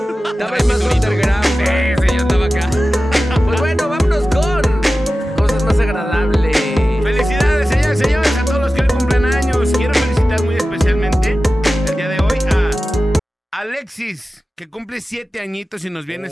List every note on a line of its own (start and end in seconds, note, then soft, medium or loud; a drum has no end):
0.00 0.16 A3 medium
0.00 0.16 A4 medium
0.17 0.38 G#3 medium
0.17 0.37 G#4 medium
0.38 0.59 F#3 medium
0.38 0.58 F#4 medium
0.59 0.90 C#2 loud
0.59 3.96 C#3 medium
0.59 0.80 G#3 medium
0.59 3.96 B3 medium
0.59 3.96 E4 medium
0.59 0.80 G#4 loud
0.59 kick loud
0.59 closed hi-hat medium
0.59 crash loud
0.81 1.01 F#3 medium
0.81 1.01 F#4 medium
0.91 1.22 G#2 loud
0.91 kick medium
0.91 closed hi-hat medium
1.02 1.23 G#3 medium
1.02 1.22 G#4 medium
1.02 closed hi-hat medium
1.23 1.95 C#2 loud
1.23 1.44 A3 medium
1.23 1.43 A4 medium
1.23 kick loud
1.23 cross-stick medium
1.23 closed hi-hat medium
1.44 1.65 B3 medium
1.44 1.65 B4 medium
1.44 snare loud
1.44 clap medium
1.66 2.06 C#4 medium
1.66 2.06 C#5 medium
1.66 closed hi-hat medium
1.98 2.08 C#2 loud
1.98 kick loud
2.08 2.29 C#2 loud
2.08 2.29 B3 medium
2.08 2.29 B4 loud
2.08 cross-stick loud
2.08 closed hi-hat medium
2.19 closed hi-hat medium
2.30 2.71 C#2 loud
2.30 2.50 G#3 medium
2.30 2.50 G#4 loud
2.30 kick loud
2.30 closed hi-hat medium
2.51 2.72 F#3 medium
2.51 2.71 F#4 medium
2.51 closed hi-hat medium
2.61 closed hi-hat medium
2.72 3.33 C#2 loud
2.72 2.93 G#3 medium
2.72 2.92 G#4 medium
2.72 closed hi-hat medium
2.93 3.14 A3 medium
2.93 3.14 A4 medium
2.93 cross-stick loud
2.93 closed hi-hat loud
3.14 3.36 B3 medium
3.14 3.35 B4 loud
3.14 snare loud
3.14 clap medium
3.36 3.77 E2 loud
3.36 3.57 A3 medium
3.36 3.56 A4 medium
3.36 kick loud
3.57 3.78 G#3 medium
3.57 3.77 G#4 loud
3.57 closed hi-hat medium
3.79 3.99 E3 medium
3.79 3.99 E4 medium
3.79 cross-stick medium
3.79 closed hi-hat medium
4.00 4.31 G#1 loud
4.00 7.37 D#3 medium
4.00 7.37 G#3 medium
4.00 4.21 G#3 medium
4.00 7.37 D#4 medium
4.00 4.20 G#4 loud
4.00 kick loud
4.00 closed hi-hat medium
4.21 4.42 F#3 medium
4.21 4.41 F#4 medium
4.32 4.62 G#1 loud
4.32 kick medium
4.32 closed hi-hat medium
4.42 4.63 G#3 medium
4.42 4.63 G#4 medium
4.42 closed hi-hat medium
4.64 5.05 G#1 loud
4.64 4.84 A3 medium
4.64 4.84 A4 medium
4.64 kick loud
4.64 cross-stick medium
4.64 closed hi-hat medium
4.85 5.06 C4 medium
4.85 5.05 C5 medium
4.85 snare loud
4.85 clap medium
5.06 5.47 C#4 medium
5.06 5.46 C#5 medium
5.06 closed hi-hat medium
5.38 5.48 G#1 loud
5.38 kick loud
5.49 5.69 G#1 loud
5.49 5.69 C4 medium
5.49 5.69 C5 medium
5.49 cross-stick loud
5.49 closed hi-hat medium
5.59 closed hi-hat medium
5.70 5.91 G#1 loud
5.70 5.91 G#3 medium
5.70 5.90 G#4 loud
5.70 kick loud
5.92 6.12 F#3 medium
5.92 6.12 F#4 medium
6.13 6.33 G#1 loud
6.13 6.33 G#3 medium
6.13 6.33 G#4 medium
6.34 6.54 G#1 loud
6.34 6.55 A3 medium
6.34 6.54 A4 medium
6.34 kick loud
6.55 6.76 C4 medium
6.55 6.75 C5 medium
6.55 snare loud
6.55 clap medium
6.77 7.38 G#1 loud
6.77 6.97 A3 medium
6.77 6.97 A4 medium
6.77 kick loud
6.98 7.18 G#3 medium
6.98 7.18 G#4 medium
7.19 7.40 F#3 medium
7.19 7.39 F#4 medium
7.19 cross-stick loud
7.40 7.71 C#2 loud
7.40 10.77 C#3 medium
7.40 7.61 G#3 medium
7.40 10.77 B3 medium
7.40 10.77 E4 medium
7.40 7.61 G#4 loud
7.40 kick loud
7.40 closed hi-hat medium
7.62 7.82 F#3 medium
7.62 7.82 F#4 medium
7.72 8.03 G#2 loud
7.72 kick medium
7.72 closed hi-hat medium
7.83 8.04 G#3 medium
7.83 8.03 G#4 medium
7.83 closed hi-hat medium
8.04 8.76 C#2 loud
8.04 8.25 A3 medium
8.04 8.24 A4 medium
8.04 kick loud
8.04 cross-stick loud
8.04 closed hi-hat medium
8.25 8.46 B3 medium
8.25 8.46 B4 medium
8.25 snare loud
8.25 clap medium
8.46 8.87 C#4 medium
8.46 8.87 C#5 medium
8.46 closed hi-hat medium
8.79 8.89 C#2 loud
8.79 kick loud
8.89 9.10 C#2 loud
8.89 9.10 B3 medium
8.89 9.09 B4 loud
8.89 cross-stick loud
8.89 closed hi-hat medium
9.00 closed hi-hat medium
9.11 9.51 C#2 loud
9.11 9.31 G#3 medium
9.11 9.31 G#4 loud
9.11 kick loud
9.11 closed hi-hat medium
9.32 9.53 F#3 medium
9.32 9.52 F#4 medium
9.32 closed hi-hat medium
9.42 closed hi-hat medium
9.53 10.14 C#2 loud
9.53 9.74 G#3 medium
9.53 9.73 G#4 medium
9.53 closed hi-hat medium
9.74 9.95 A3 medium
9.74 9.95 A4 medium
9.74 cross-stick loud
9.74 closed hi-hat loud
9.95 10.16 B3 medium
9.95 10.16 B4 loud
9.95 snare loud
9.95 clap medium
10.17 10.58 E2 loud
10.17 10.37 A3 medium
10.17 10.37 A4 medium
10.17 kick loud
10.38 10.59 G#3 medium
10.38 10.58 G#4 loud
10.38 closed hi-hat medium
10.60 10.80 E3 medium
10.60 10.80 E4 medium
10.60 cross-stick loud
10.60 closed hi-hat medium
10.81 11.11 G#1 loud
10.81 13.20 D#3 medium
10.81 13.20 G#3 medium
10.81 11.02 G#3 medium
10.81 13.20 D#4 medium
10.81 11.01 G#4 loud
10.81 kick loud
10.81 closed hi-hat medium
11.02 11.23 F#3 medium
11.02 11.22 F#4 medium
11.12 11.43 G#1 loud
11.12 kick medium
11.12 closed hi-hat medium
11.23 11.44 G#3 medium
11.23 11.43 G#4 medium
11.23 closed hi-hat medium
11.45 11.85 G#1 loud
11.45 11.65 A3 medium
11.45 11.65 A4 medium
11.45 kick loud
11.45 cross-stick loud
11.45 closed hi-hat medium
11.65 11.86 C4 medium
11.65 11.86 C5 medium
11.65 snare loud
11.65 clap medium
11.87 12.28 C#4 medium
11.87 12.27 C#5 medium
11.87 closed hi-hat medium
12.19 12.29 G#1 loud
12.19 kick loud
12.30 12.50 G#1 loud
12.30 12.50 C4 medium
12.30 12.50 C5 medium
12.30 cross-stick loud
12.30 closed hi-hat medium
12.40 closed hi-hat medium
12.51 12.71 G#1 loud
12.51 12.71 G#3 medium
12.51 12.71 G#4 loud
12.51 kick loud
12.51 closed hi-hat medium
12.72 12.93 F#3 medium
12.72 12.92 F#4 medium
12.72 closed hi-hat medium
12.78 closed hi-hat medium
12.83 closed hi-hat medium
12.88 closed hi-hat medium
12.94 13.14 G#1 loud
12.94 13.14 G#3 medium
12.94 13.14 G#4 medium
12.94 closed hi-hat medium
13.15 13.20 G#1 loud
13.15 13.20 A3 medium
13.15 13.20 A4 medium
13.15 kick loud
13.15 closed hi-hat medium